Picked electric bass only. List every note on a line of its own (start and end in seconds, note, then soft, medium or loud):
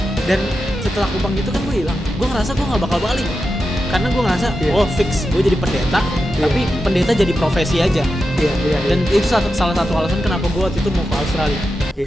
0.17 0.59 C1 medium
0.85 1.28 C1 medium
1.54 1.76 A#1 loud
1.88 2.09 C1 medium
2.23 2.44 C1 medium
2.57 2.78 C2 medium
2.92 3.34 G1 medium
3.60 4.02 F1 medium
4.29 4.50 E2 medium
4.63 4.84 F1 medium
4.97 5.18 F1 medium
5.31 5.52 F2 loud
5.66 6.08 F1 medium
6.33 6.76 F1 medium
7.02 7.23 E2 medium
7.36 7.57 F1 medium
7.70 7.91 F1 medium
8.04 8.25 F2 medium
8.38 8.80 A#1 medium
9.07 9.49 C1 medium
9.76 9.97 A#1 medium
10.10 10.31 C1 medium
10.44 10.65 C1 medium
10.78 10.99 C2 medium
11.12 11.54 C1 medium
11.80 11.91 C1 medium